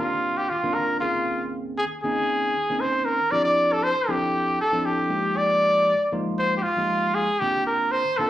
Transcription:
Already playing: tine electric piano D#3 A#3 C4, trumpet F4
0.00 tine electric piano D4 G4
0.37 trumpet G4
0.49 trumpet F4
0.63 tine electric piano D#3 A#3 C4 D4 F4
0.74 trumpet A#4
1.00 tine electric piano D#3 A#3 C4 C#4 G#4, trumpet F4
1.78 trumpet G#4
2.03 tine electric piano D#3 A#3 C4 C#4 D#4, trumpet G#4
2.69 tine electric piano D#3 A#3 C4 C#4 D#4
2.81 trumpet C5
3.05 trumpet A#4
3.31 tine electric piano F3 C4 D4 E4 G4, trumpet D5
3.45 trumpet D5
3.73 trumpet A4
3.83 trumpet C5
4.08 tine electric piano F3 C4 D4 E4 A4, trumpet G4
4.61 trumpet A4
4.72 tine electric piano F3 C4 D4 E4 A4
4.86 trumpet G4
5.09 tine electric piano F3 G#3 A#3 D#4 G4
5.37 trumpet D5
6.12 tine electric piano F3 G#3 A#3 D#4 F4
6.39 trumpet C5
6.57 trumpet G4
6.63 trumpet F4
6.77 tine electric piano F3 G#3 A#3 D#4 G4
7.15 trumpet G#4
7.40 tine electric piano D#3 A#3 C4 D4 F4, trumpet G4
7.67 trumpet A#4
7.92 trumpet C5
8.17 tine electric piano D#3 A#3 C4 D4 F4, trumpet A4

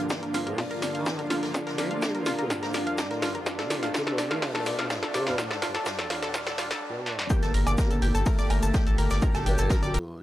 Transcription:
Already playing: synth drone G2, analog synth pad D3 F3 A#3 F4, analog synth lead D4, riser
0.09 synth pluck D5, kick, snare, closed hi-hat, shaker
0.23 synth pluck A#4, closed hi-hat
0.34 synth pluck F4, snare, open hi-hat, shaker
0.47 synth pluck A#4, closed hi-hat
0.58 analog synth lead D4, synth pluck F4, kick, snare, closed hi-hat, open hi-hat
0.71 synth pluck A#4, closed hi-hat
0.82 synth pluck D5, snare, open hi-hat, shaker
0.95 synth pluck F5, closed hi-hat
1.06 synth pluck D5, kick, snare, closed hi-hat, shaker
1.19 synth pluck A#4, closed hi-hat
1.30 synth pluck F4, snare, open hi-hat, shaker
1.43 synth pluck A#4, snare, open hi-hat
1.54 analog synth lead D4, synth pluck F4, kick, snare, closed hi-hat, shaker
1.67 synth pluck A#4, snare, closed hi-hat
1.78 synth pluck D5, snare, open hi-hat, shaker
1.91 synth pluck F5, closed hi-hat
2.02 synth pluck D5, kick, snare, closed hi-hat, shaker
2.15 synth pluck A#4, closed hi-hat
2.26 synth pluck F4, snare, open hi-hat, shaker
2.39 synth pluck A#4, closed hi-hat
2.50 analog synth lead D4, synth pluck F4, kick, snare, closed hi-hat, shaker
2.63 synth pluck A#4, snare, closed hi-hat
2.73 synth pluck D5, snare, open hi-hat, shaker
2.87 synth pluck F5, closed hi-hat
2.98 synth pluck D5, kick, snare, closed hi-hat, shaker
3.11 synth pluck A#4, snare, closed hi-hat
3.22 synth pluck F4, snare, open hi-hat, shaker
3.35 synth pluck A#4, closed hi-hat
3.46 analog synth pad C3 A3, analog synth lead D4, synth pluck F4, kick, snare, closed hi-hat, shaker
3.58 synth pluck A4, snare, closed hi-hat
3.70 synth pluck D5, snare, open hi-hat, shaker
3.83 synth pluck F5, snare, closed hi-hat
3.94 analog synth lead D4, synth pluck F4, kick, snare, closed hi-hat, shaker
4.07 synth pluck A4, snare, closed hi-hat
4.18 synth pluck D5, snare, open hi-hat, shaker
4.31 synth pluck F5, snare, closed hi-hat
4.42 analog synth lead D4, synth pluck F4, kick, snare, closed hi-hat, open hi-hat
4.55 synth pluck A4, snare, closed hi-hat
4.66 synth pluck D5, snare, open hi-hat, shaker
4.79 synth pluck F5, snare, closed hi-hat
4.90 analog synth lead D4, synth pluck F4, kick, snare, closed hi-hat, shaker
5.03 synth pluck A4, snare, closed hi-hat
5.14 synth pluck D5, snare, open hi-hat, shaker
5.27 synth pluck F5, snare, open hi-hat
5.38 analog synth lead D4, synth pluck F4, kick, snare, closed hi-hat, shaker
5.51 synth pluck A4, snare, closed hi-hat
5.62 analog synth lead D4, synth pluck F4, snare, open hi-hat, shaker
5.74 synth pluck A4, snare, closed hi-hat
5.86 analog synth lead D4, synth pluck F4, kick, snare, closed hi-hat, shaker
5.98 synth pluck A4, snare, closed hi-hat
6.10 analog synth lead D4, synth pluck F4, snare, open hi-hat
6.22 synth pluck A4, snare, closed hi-hat
6.34 analog synth lead D4, synth pluck F4, kick, snare, closed hi-hat, shaker
6.46 synth pluck A4, snare, closed hi-hat
6.58 analog synth lead D4, synth pluck F4, snare, open hi-hat, shaker
6.70 synth pluck A4, snare, closed hi-hat
6.82 analog synth lead D4
7.06 analog synth lead D4, snare
7.19 snare
7.30 analog synth pad A#2 D3 G4 A4, analog synth lead A#3, synth pluck G4 G5, kick, closed hi-hat, cabasa, shaker
7.42 analog synth bass G1, synth pluck A4 A5, snare, closed hi-hat, cabasa
7.54 analog synth bass G1, synth pluck A#4 A#5, open hi-hat, shaker
7.67 analog synth bass G1, synth pluck D5 D6, closed hi-hat, cabasa, low woodblock
7.78 synth pluck A#4 A#5, kick, snare, closed hi-hat, cabasa, shaker
7.91 analog synth bass G1, synth pluck A4 A5, closed hi-hat, cabasa
8.02 analog synth bass G1, synth pluck G4 G5, open hi-hat, shaker
8.15 analog synth bass G1, synth pluck A4 A5, closed hi-hat, cabasa
8.26 analog synth lead A3, synth pluck A#4 A#5, kick, closed hi-hat, open hi-hat, cabasa
8.38 analog synth bass G1, synth pluck D5 D6, closed hi-hat, cabasa
8.50 analog synth bass G1, synth pluck A#4 A#5, open hi-hat, low woodblock, shaker
8.63 analog synth bass G1, synth pluck A4 A5, closed hi-hat, cabasa
8.74 synth pluck G4 G5, kick, snare, closed hi-hat, cabasa, shaker
8.87 analog synth bass A1, synth pluck A4 A5, closed hi-hat, cabasa
8.98 analog synth bass G1, synth pluck A#4 A#5, open hi-hat, shaker
9.10 analog synth bass G1, synth pluck D5 D6, snare, open hi-hat, cabasa
9.22 synth pluck A#4 A#5, kick, closed hi-hat, cabasa, shaker
9.34 analog synth bass G1, synth pluck A4 A5, snare, closed hi-hat, cabasa, low woodblock
9.46 analog synth bass G1, synth pluck G4 G5, open hi-hat, shaker
9.58 analog synth bass G1, synth pluck A4 A5, closed hi-hat, cabasa
9.70 synth pluck A#4 A#5, kick, snare, closed hi-hat, cabasa, shaker
9.83 analog synth bass G1, synth pluck D5 D6, closed hi-hat, cabasa
9.94 analog synth bass G1, synth pluck A#4 A#5, open hi-hat, shaker

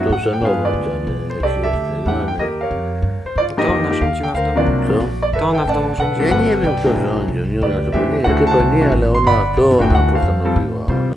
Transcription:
0.09 upright bass A2, grand piano F#5
0.33 grand piano G5
0.41 upright bass G2, grand piano G#3 B3 D4 F4 F5
0.45 grand piano G#4 B4
0.65 grand piano F4 B4 D5
0.73 upright bass D2
1.07 upright bass B1
1.30 grand piano C5
1.40 upright bass C2, grand piano A4 D5
1.44 grand piano G4
1.63 grand piano G4 A4 E5
1.73 upright bass D2
2.06 upright bass E2, grand piano E3 A3 D4 G4 F#5
2.28 grand piano G5
2.38 upright bass D#2, grand piano G4 A#4 D#5
2.61 grand piano A#4 C#5 F5
2.71 upright bass F2
3.02 upright bass G2
3.24 grand piano C5, muted upright bass stroke
3.36 upright bass G#2, grand piano D5
3.40 grand piano F4
3.57 grand piano F3 A#3 D#4 G4 C5 D#5
3.68 upright bass F2
3.90 grand piano F3 A#3 D#4 G4
4.01 upright bass D#2, grand piano F5
4.23 grand piano G5
4.34 upright bass D2, grand piano A#4 C5 F5
4.55 grand piano C3 F#3 A#3 D4 F4 F#4 D5
4.66 upright bass C2
4.88 grand piano C3 F3 A#3 F4
5.00 upright bass A#1
5.22 grand piano D5
5.33 upright bass G1, grand piano A4 B4 E5
5.55 grand piano G5
5.65 upright bass A1, grand piano D5 A5
5.69 grand piano F#5
5.98 upright bass B1, grand piano A4 B4 F#5
6.19 grand piano G3 C4 F#4 A4
6.31 upright bass G1, grand piano A4 B4 F#5
6.63 upright bass C2, grand piano B4 D5 G5
6.85 grand piano E3 F#3 A3 D4
6.96 upright bass B1
7.28 upright bass C2
7.62 upright bass D2, grand piano G4 B4 D5
7.92 upright bass E2, grand piano E3 A3 D4 G4 E5
7.97 grand piano C5
8.24 upright bass D2, grand piano E3 A3 D4 F#4 F#5
8.29 grand piano A4 C5
8.47 grand piano A5
8.51 grand piano C5 F#5
8.59 upright bass C2
8.81 grand piano E3 A3 D4 F#4
8.92 upright bass A1
9.15 grand piano C6
9.24 upright bass G1, grand piano D5 F#5 B5
9.57 upright bass B1
9.68 upright bass G1
9.79 upright bass F#1, grand piano E3 A3 D4 F#4 G5
9.90 upright bass D2
9.95 grand piano F#5
10.15 grand piano A4 C5 F5
10.22 upright bass F2
10.45 grand piano G3 C4 F4 A4
10.56 upright bass A2
10.88 upright bass C3, grand piano G3 C4 F4 C5

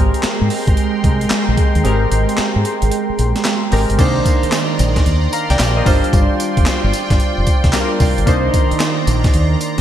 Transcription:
Already playing: fingered electric bass G#1, synth keys G#3 C4 G4 A#4, analog synth pad G#3 G5 A#5 C6
0.14 closed hi-hat
0.23 muted fingered electric bass stroke, snare, clap, closed hi-hat
0.41 fingered electric bass G#2
0.50 open hi-hat
0.67 fingered electric bass G#1, kick, closed hi-hat
0.77 closed hi-hat
1.04 fingered electric bass C2, kick, closed hi-hat
1.21 closed hi-hat
1.30 muted fingered electric bass stroke, snare, clap, closed hi-hat
1.49 fingered electric bass A#1
1.57 kick, closed hi-hat
1.75 fingered electric bass D#2, closed hi-hat
1.84 fingered electric bass G#1, synth keys G#3 C4 G4 A#4, closed hi-hat
2.12 fingered electric bass G#1, closed hi-hat
2.29 closed hi-hat
2.37 muted fingered electric bass stroke, snare, clap, closed hi-hat
2.56 fingered electric bass G#2
2.65 closed hi-hat
2.82 fingered electric bass G#1, closed hi-hat
2.91 closed hi-hat
3.10 muted fingered electric bass stroke
3.19 fingered electric bass A#1, closed hi-hat
3.36 snare, closed hi-hat
3.45 snare, clap, closed hi-hat
3.72 fingered electric bass G#1, synth keys G#3 C4 G4 A#4, open hi-hat
3.90 fingered electric bass G1, closed hi-hat
3.98 fingered electric bass C2, analog synth pad D#3 D5 A#5 C6, synth keys A#3 D4 D#4 C5, kick, closed hi-hat, crash, tambourine
4.26 kick, closed hi-hat, tambourine
4.43 muted fingered electric bass stroke, closed hi-hat
4.52 snare, clap, closed hi-hat, tambourine
4.79 fingered electric bass A#1, closed hi-hat, tambourine
4.96 kick, snare, closed hi-hat
5.06 fingered electric bass D#2, closed hi-hat
5.33 synth keys F5 A#5, closed hi-hat, tambourine
5.50 fingered electric bass C2, synth keys D5 G5, snare, closed hi-hat
5.59 fingered electric bass A#1, snare, clap, closed hi-hat, tambourine
5.77 synth keys A#4 D#5
5.85 fingered electric bass G1, synth keys G3 D4 F4 C5, analog synth pad F4 G5, kick, open hi-hat, tambourine
6.04 closed hi-hat
6.13 fingered electric bass G1, kick, closed hi-hat, tambourine
6.40 closed hi-hat, tambourine
6.57 fingered electric bass F1, kick, closed hi-hat
6.66 snare, clap, closed hi-hat, tambourine
6.84 fingered electric bass G1
6.93 closed hi-hat, tambourine
7.10 fingered electric bass G1, kick, snare, closed hi-hat
7.20 closed hi-hat
7.38 fingered electric bass F1
7.47 kick, closed hi-hat, tambourine
7.64 fingered electric bass C2, kick, snare, closed hi-hat
7.73 synth keys G3 D4 F4 A#4, snare, clap, closed hi-hat, tambourine
8.00 fingered electric bass C2, kick, open hi-hat, tambourine
8.18 fingered electric bass G1, closed hi-hat
8.26 fingered electric bass C2, analog synth pad D#3 A#5, synth keys A#3 D4 D#4 C5, kick, closed hi-hat, tambourine
8.54 kick, closed hi-hat, tambourine
8.71 muted fingered electric bass stroke, closed hi-hat
8.80 snare, clap, closed hi-hat, tambourine
9.07 fingered electric bass A#1, closed hi-hat, tambourine
9.24 kick, snare, closed hi-hat
9.34 fingered electric bass D#2, closed hi-hat
9.61 closed hi-hat, tambourine

